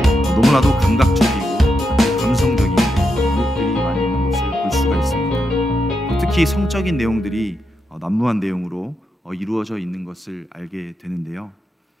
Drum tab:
HH |xxxxxxxo|xxxxxxxo|--------|--------|
SD |--o---o-|--o---o-|--------|--------|
BD |o--ooo--|o---oo-o|--------|--------|

HH |--------|--------|
SD |--------|--------|
BD |--------|--------|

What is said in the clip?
어, 너무나도 감각적이고 또 감성적인 어, 유혹들이 많이 있는 것을 볼 수가 있습니다. 또 특히 성적인 내용들이 어, 난무한 내용으로 이루어져 있는 것을 알게 되는데요.